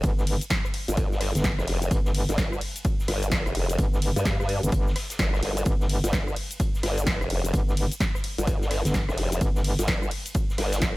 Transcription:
0.04 wobble bass G1, kick, closed hi-hat, ride, shaker
0.18 snare, shaker
0.27 closed hi-hat, open hi-hat, ride
0.41 closed hi-hat, shaker
0.50 kick, snare, closed hi-hat, ride, shaker
0.64 cross-stick, snare, shaker
0.73 closed hi-hat, open hi-hat, ride
0.88 wobble bass G1, closed hi-hat, shaker
0.97 kick, closed hi-hat, ride, shaker
1.12 snare, shaker
1.21 cross-stick, snare, closed hi-hat, open hi-hat, ride
1.35 wobble bass G1, snare, closed hi-hat, shaker
1.44 kick, snare, closed hi-hat, ride, shaker
1.58 wobble bass F1, cross-stick, snare, shaker
1.68 snare, closed hi-hat, open hi-hat, ride
1.82 closed hi-hat, shaker
1.91 wobble bass G1, kick, closed hi-hat, ride, shaker
2.05 snare, shaker
2.14 closed hi-hat, open hi-hat, ride
2.28 wobble bass G1, snare, closed hi-hat, shaker
2.38 kick, snare, closed hi-hat, ride, shaker
2.52 cross-stick, shaker
2.61 open hi-hat, ride
2.76 closed hi-hat, shaker
2.85 kick, closed hi-hat, ride, shaker
3.00 snare, shaker
3.08 wobble bass G1, cross-stick, snare, closed hi-hat, open hi-hat, ride
3.23 closed hi-hat, shaker
3.31 kick, snare, closed hi-hat, ride, shaker
3.46 wobble bass F1, cross-stick, closed hi-hat, shaker
3.55 closed hi-hat, open hi-hat, ride
3.69 closed hi-hat, shaker
3.78 wobble bass G1, kick, closed hi-hat, ride, shaker
3.94 snare, shaker
4.02 closed hi-hat, open hi-hat, ride
4.16 wobble bass G2, closed hi-hat, shaker
4.25 kick, snare, closed hi-hat, ride, shaker
4.40 wobble bass G2, cross-stick, snare, shaker
4.49 closed hi-hat, open hi-hat, ride
4.63 wobble bass G1, closed hi-hat, shaker
4.72 wobble bass G1, kick, closed hi-hat, ride, shaker
4.87 snare, shaker
4.95 cross-stick, snare, closed hi-hat, open hi-hat, ride
5.10 snare, closed hi-hat, shaker
5.19 wobble bass G1, kick, snare, closed hi-hat, ride, shaker
5.34 cross-stick, snare, shaker
5.42 wobble bass G1, snare, closed hi-hat, open hi-hat, ride
5.57 closed hi-hat, shaker
5.65 wobble bass G1, kick, closed hi-hat, ride, shaker
5.80 snare, shaker
5.89 closed hi-hat, open hi-hat, ride
6.04 wobble bass G1, snare, closed hi-hat, shaker
6.13 kick, snare, closed hi-hat, ride, shaker
6.27 cross-stick, shaker
6.36 open hi-hat, ride
6.51 closed hi-hat, shaker
6.60 kick, closed hi-hat, ride, shaker
6.75 snare, shaker
6.83 wobble bass G1, cross-stick, snare, closed hi-hat, open hi-hat, ride
6.98 closed hi-hat, shaker
7.07 kick, snare, closed hi-hat, ride, shaker
7.21 wobble bass F1, cross-stick, closed hi-hat, shaker
7.30 closed hi-hat, open hi-hat, ride
7.45 closed hi-hat, shaker
7.54 wobble bass G1, kick, closed hi-hat, ride, shaker
7.69 snare, shaker
7.77 closed hi-hat, open hi-hat, ride
7.92 closed hi-hat, shaker
8.00 kick, snare, closed hi-hat, ride, shaker
8.15 cross-stick, snare, shaker
8.23 closed hi-hat, open hi-hat, ride
8.38 wobble bass G1, closed hi-hat, shaker
8.47 kick, closed hi-hat, ride, shaker
8.61 snare, shaker
8.70 cross-stick, snare, closed hi-hat, open hi-hat, ride
8.85 wobble bass G1, snare, closed hi-hat, shaker
8.94 kick, snare, closed hi-hat, ride, shaker
9.09 wobble bass F1, cross-stick, snare, shaker
9.17 snare, closed hi-hat, open hi-hat, ride
9.32 closed hi-hat, shaker
9.41 wobble bass G1, kick, closed hi-hat, ride, shaker
9.55 snare, shaker
9.64 closed hi-hat, open hi-hat, ride
9.79 wobble bass G1, snare, closed hi-hat, shaker
9.87 kick, snare, closed hi-hat, ride, shaker
10.02 cross-stick, shaker
10.11 open hi-hat, ride
10.26 closed hi-hat, shaker
10.34 kick, closed hi-hat, ride, shaker
10.50 snare, shaker
10.58 wobble bass G1, cross-stick, snare, closed hi-hat, open hi-hat, ride
10.72 snare, closed hi-hat, shaker
10.82 kick, snare, closed hi-hat, ride, shaker

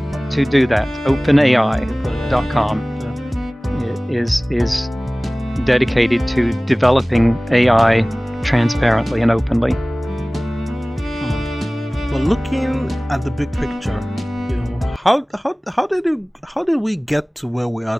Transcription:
Already playing: picked electric bass D2, upright piano D3 A3 D4 F4 A4, cello G3
0.12 picked electric bass D2, upright piano A3 D4 F4 D5, cello A3, closed hi-hat
0.45 cello B3, closed hi-hat
0.61 closed hi-hat
0.76 cello D4, kick, closed hi-hat
1.08 picked electric bass D2, upright piano A3 D4 F4 B4, kick, closed hi-hat
1.25 closed hi-hat
1.40 picked electric bass A2, cello A3, closed hi-hat
1.72 picked electric bass C2, kick, closed hi-hat
1.88 cello C4, closed hi-hat
2.04 picked electric bass D2, upright piano D3 B3 D4 G4 B4, cello D4, kick, closed hi-hat
2.37 closed hi-hat
2.52 picked electric bass D2, closed hi-hat
2.68 picked electric bass D2, upright piano B3 D4 G4 B4, cello B3, closed hi-hat
3.00 closed hi-hat
3.16 cello C4, closed hi-hat
3.32 cello B3, kick, closed hi-hat
3.64 picked electric bass G2, upright piano B3 D4 G4 B4, cello B3, kick, closed hi-hat
3.80 closed hi-hat
3.96 closed hi-hat
4.28 picked electric bass B1, kick, closed hi-hat
4.43 closed hi-hat
4.60 picked electric bass C2, upright piano C3 C4 E4 G4 A4, kick, closed hi-hat
4.92 cello G3, closed hi-hat
5.07 picked electric bass C2, closed hi-hat
5.23 picked electric bass C2, cello A3, upright piano C4 E4 G4 A4, snare, closed hi-hat
5.40 closed hi-hat
5.56 kick, closed hi-hat
5.72 closed hi-hat
5.87 cello C4, kick, closed hi-hat
6.19 picked electric bass C2, upright piano C4 E4 G4 A4, kick, closed hi-hat
6.36 closed hi-hat
6.51 picked electric bass G2, snare, closed hi-hat
6.68 snare
6.84 picked electric bass F1, snare, closed hi-hat
6.99 snare, closed hi-hat
7.15 picked electric bass G1, upright piano G2 B3 D4 G4 B4, kick, closed hi-hat
7.47 cello G3, closed hi-hat
7.63 picked electric bass G1, closed hi-hat
7.78 picked electric bass G1, cello A3, upright piano B3 D4 G4 A4, snare, closed hi-hat
7.86 upright piano B4
8.11 cello B3, closed hi-hat
8.27 closed hi-hat
8.43 cello D4, kick, closed hi-hat
8.59 snare
8.74 picked electric bass B1, upright piano B3 D4 G4 A4, kick, closed hi-hat
8.91 closed hi-hat
9.06 snare, closed hi-hat
9.38 picked electric bass C2, kick, closed hi-hat
9.54 closed hi-hat
9.70 picked electric bass D2, upright piano D3 A3 D4 F4 A4, kick, closed hi-hat
10.03 cello G3, closed hi-hat
10.18 picked electric bass D2, closed hi-hat
10.34 picked electric bass D2, upright piano A3 D4 F4 A4, cello A3, snare, closed hi-hat
10.66 cello B3, closed hi-hat
10.82 closed hi-hat
10.98 cello D4, kick, closed hi-hat
11.14 snare
11.30 picked electric bass D2, upright piano A3 D4 F4 A4, kick, closed hi-hat
11.46 closed hi-hat
11.61 picked electric bass A2, snare, closed hi-hat
11.93 picked electric bass C2, cello D4, kick, closed hi-hat
12.09 closed hi-hat
12.25 picked electric bass D2, upright piano D3 G3 B3 D4 G4, cello B3, kick, closed hi-hat
12.58 closed hi-hat
12.73 picked electric bass D2, closed hi-hat
12.89 picked electric bass D2, upright piano G3 B3 D4 G4, snare, closed hi-hat
13.22 closed hi-hat
13.38 closed hi-hat
13.53 cello B3, kick, closed hi-hat
13.70 snare
13.85 picked electric bass G2, upright piano G3 B3 D4 G4, cello A3, kick, closed hi-hat
14.02 closed hi-hat
14.17 cello B3, snare, closed hi-hat
14.49 picked electric bass B1, kick, closed hi-hat
14.66 closed hi-hat
14.81 picked electric bass C2, upright piano C3 A3 C4 E4 G4, kick, closed hi-hat

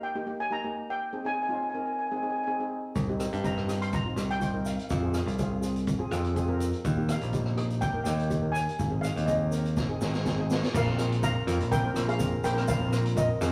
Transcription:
0.03 steel pan G5
0.15 steel pan A#3 D#4 G4
0.26 steel pan A#3 D#4 G4
0.40 steel pan G#5
0.51 steel pan A#3 D#4 G4 A#5
0.64 steel pan A#3 D#4 G4
0.90 steel pan G5
1.13 steel pan C4 D#4 G#4
1.25 steel pan C4 D#4 G#4 G#5
1.34 steel pan G#5
1.42 steel pan G#5
1.46 steel pan C4 D#4 F4 G#5
1.55 steel pan G#5
1.62 steel pan G#5
1.69 steel pan G#5
1.74 steel pan C4 D#4 A#4 G#5
1.85 steel pan G#5
1.92 steel pan G#5
1.99 steel pan G#5
2.07 steel pan G#5
2.11 steel pan C4 D#4 G#4
2.16 steel pan G#5
2.23 steel pan C4 D#4 G#4 G#5
2.30 steel pan G#5
2.36 steel pan G#5
2.43 steel pan C4 D#4 G#4 G#5
2.51 steel pan G#5
2.60 steel pan C4 D#4 G#4
2.95 picked electric bass C2, kick, closed hi-hat, shaker
3.09 steel pan C4 D#4 G4
3.19 steel pan C4 D#4 G4, cross-stick, closed hi-hat, shaker
3.33 picked electric bass G2, closed hi-hat
3.43 steel pan C4 D#4 G4 A#5, kick, closed hi-hat, shaker
3.57 cross-stick
3.67 steel pan C4 D#4 G4, cross-stick, closed hi-hat, shaker
3.82 steel pan C6, closed hi-hat, shaker
3.93 steel pan A#5, kick, closed hi-hat, shaker
4.06 steel pan C4 D#4 F4
4.16 picked electric bass C2, steel pan C4 D#4 G4, cross-stick, closed hi-hat, shaker
4.31 steel pan G5, closed hi-hat
4.39 steel pan C4 D#4 F4, kick, closed hi-hat, shaker
4.54 steel pan C4 D#4 A#4
4.65 steel pan F5, closed hi-hat, shaker
4.74 steel pan F5
4.79 steel pan F5, closed hi-hat
4.89 picked electric bass F2, steel pan F5, kick, closed hi-hat, shaker
4.97 steel pan F5
5.02 steel pan C4 F4 G#4 F5
5.12 steel pan C4 F4 G#4 F5, cross-stick, closed hi-hat, shaker
5.19 steel pan F5
5.26 picked electric bass C2, steel pan F5, closed hi-hat, shaker
5.35 steel pan C4 F4 G#4 F5, shaker
5.39 kick, closed hi-hat
5.43 steel pan F5
5.53 steel pan F5
5.61 steel pan C4 F4 G#4, closed hi-hat, shaker
5.76 closed hi-hat, shaker
5.87 kick, closed hi-hat, shaker
5.99 steel pan C4 F4 G#4
6.11 picked electric bass F2, steel pan C4 F4 G#4, cross-stick, closed hi-hat, shaker
6.24 closed hi-hat
6.35 steel pan C4 F4 G#4, kick, closed hi-hat, shaker
6.48 steel pan C4 F4 A#4
6.60 closed hi-hat, shaker
6.73 closed hi-hat
6.84 picked electric bass D#2, kick, closed hi-hat, shaker
6.97 steel pan A#3 D#4 G4
7.09 steel pan A#3 D#4 G4 F5, cross-stick, closed hi-hat, shaker
7.21 picked electric bass A#1, closed hi-hat, shaker
7.33 steel pan A#3 D#4 G4, kick, closed hi-hat, shaker
7.46 cross-stick
7.57 steel pan A#3 D#4 G4, cross-stick, closed hi-hat
7.70 closed hi-hat, shaker
7.81 steel pan G5, kick, closed hi-hat, shaker
7.93 steel pan A#3 D#4 A#4
8.04 picked electric bass D#2, steel pan A#3 D#4 G4 G5, cross-stick, closed hi-hat, shaker
8.19 closed hi-hat
8.30 steel pan A#3 D#4 G4, kick, closed hi-hat, shaker
8.42 steel pan A#3 D#4 A#4
8.52 steel pan G#5, shaker
8.56 closed hi-hat
8.69 closed hi-hat
8.79 picked electric bass G#1, kick, closed hi-hat, shaker
8.91 steel pan C4 D#4 G#4
9.01 steel pan C4 D#4 G#4 F5, cross-stick, closed hi-hat, shaker
9.16 picked electric bass D#2, closed hi-hat, shaker
9.26 steel pan C4 D#4 G#4 D#5, kick, closed hi-hat, shaker
9.51 steel pan C4 D#4 A#4, closed hi-hat, shaker
9.65 closed hi-hat, shaker
9.77 kick, snare, shaker
9.89 steel pan C4 D#4 G#4
10.01 picked electric bass G#1, steel pan C4 D#4 G#4, snare, shaker
10.14 snare, shaker
10.25 steel pan C4 D#4 G#4, kick, snare, shaker
10.38 steel pan C4 D#4 G#4
10.50 snare, shaker
10.63 snare, shaker
10.74 picked electric bass A#1, steel pan A#4 F5, kick, crash, shaker
10.87 steel pan C4 F4 A#4
10.98 steel pan C4 F4 G#4, cross-stick, closed hi-hat, shaker
11.12 closed hi-hat
11.22 steel pan C4 F4 A#4 F5 A#5, kick, closed hi-hat, shaker
11.47 picked electric bass F2, steel pan C4 F4 A#4, closed hi-hat, shaker
11.60 picked electric bass A#1, closed hi-hat
11.71 steel pan A#4 G5, kick, closed hi-hat, shaker
11.83 steel pan C4 F4 A#4
11.94 picked electric bass A#1, steel pan C4 F4 A#4, cross-stick, closed hi-hat, shaker
12.08 steel pan G#4 F5, closed hi-hat
12.19 steel pan C4 F4 A#4, kick, closed hi-hat, shaker
12.44 picked electric bass A#1, steel pan A#4 G5, closed hi-hat, shaker
12.55 steel pan C4 F4 A#4, cross-stick, closed hi-hat
12.68 picked electric bass A#1, steel pan A#4 F5, kick, closed hi-hat, shaker
12.80 steel pan C4 F4 A#4
12.90 steel pan C4 F4 A#4, cross-stick, closed hi-hat, shaker
13.06 closed hi-hat
13.16 steel pan C4 F4 A#4 D#5, kick, closed hi-hat, shaker
13.41 picked electric bass F2, steel pan C4 F4 G#4 A#4 F5, cross-stick, closed hi-hat, shaker

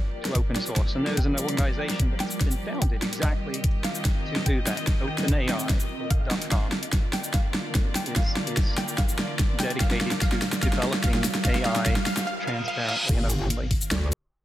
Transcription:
Already playing: string section F3 A#3 G4 D5, ambient pad G3 F4 A#4 D5, synth pluck D5, riser
0.25 snare, closed hi-hat
0.35 kick, closed hi-hat
0.56 synth pluck D5, snare, closed hi-hat
0.66 shaker
0.76 kick, snare, closed hi-hat
1.07 snare
1.17 synth pluck G5, kick, closed hi-hat
1.38 closed hi-hat, shaker
1.48 closed hi-hat
1.58 kick, snare, closed hi-hat
1.79 synth pluck G5
1.90 snare, closed hi-hat
2.00 kick, closed hi-hat
2.20 synth pluck G5, snare, closed hi-hat
2.31 shaker
2.41 kick, snare, closed hi-hat
2.51 shaker
2.82 synth pluck G5, kick, closed hi-hat
3.02 snare, closed hi-hat
3.13 closed hi-hat
3.23 string section D#3 C4 D#5, ambient pad C4, synth pluck D#5, kick, snare, closed hi-hat
3.54 closed hi-hat
3.64 kick, closed hi-hat
3.84 synth pluck F5, snare, closed hi-hat
3.95 shaker
4.03 ambient pad D#5, kick, snare, closed hi-hat
4.36 snare
4.46 synth pluck G5, kick, closed hi-hat
4.67 snare, closed hi-hat, shaker
4.77 closed hi-hat
4.87 kick, snare, closed hi-hat
5.08 synth pluck G5
5.18 snare, closed hi-hat
5.28 kick, closed hi-hat
5.49 synth pluck G5, snare, closed hi-hat
5.59 shaker
5.69 kick, snare, closed hi-hat
5.80 shaker
6.10 synth pluck F5, kick, closed hi-hat
6.31 snare, closed hi-hat
6.42 closed hi-hat
6.52 string section D3 A#3 F4 D5, ambient pad F4, synth pluck F5, kick, snare, closed hi-hat
6.59 ambient pad A#4
6.72 snare
6.83 closed hi-hat
6.91 ambient pad D5, kick, snare, closed hi-hat
7.13 synth pluck G5, snare, open hi-hat
7.24 shaker
7.34 synth pluck F5, kick, snare, closed hi-hat
7.54 snare
7.75 kick, snare, closed hi-hat
7.95 synth pluck G5, snare, open hi-hat, shaker
8.06 closed hi-hat
8.16 synth pluck F5, kick, snare, closed hi-hat
8.37 snare
8.47 closed hi-hat
8.57 kick, snare, closed hi-hat
8.78 synth pluck G5, snare, open hi-hat
8.88 shaker
8.98 synth pluck F5, kick, snare, closed hi-hat
9.09 shaker
9.19 snare
9.39 kick, snare, closed hi-hat
9.60 synth pluck G5, snare, open hi-hat
9.70 closed hi-hat
9.80 synth pluck F5, kick, snare, closed hi-hat
9.91 snare
10.01 snare
10.11 snare, closed hi-hat
10.21 synth pluck F5, kick, snare, closed hi-hat
10.32 snare
10.42 snare, open hi-hat
10.53 snare, shaker
10.63 ambient pad C5, synth pluck F5, kick, snare, closed hi-hat
10.73 snare
10.83 snare
10.94 snare
11.04 synth pluck F5, kick, snare, closed hi-hat
11.14 snare
11.24 snare, open hi-hat, shaker
11.35 snare, closed hi-hat
11.45 synth pluck F5, kick, snare, closed hi-hat
11.55 snare
11.65 synth pluck F5, snare
11.76 snare, closed hi-hat
11.86 synth pluck F5, kick, snare, closed hi-hat
11.96 snare
12.06 synth pluck F5, snare, open hi-hat
12.17 snare, shaker
12.27 synth pluck F5, reverse cymbal
12.47 synth pluck F5
12.68 synth pluck F5
12.88 synth pluck F5
13.09 wobble bass G1, ambient pad D4, kick, closed hi-hat, crash, impact
13.30 closed hi-hat, shaker
13.37 ambient pad D5
13.50 closed hi-hat
13.61 ambient pad G4
13.71 kick, open hi-hat
13.81 shaker
13.91 wobble bass D2, snare, closed hi-hat

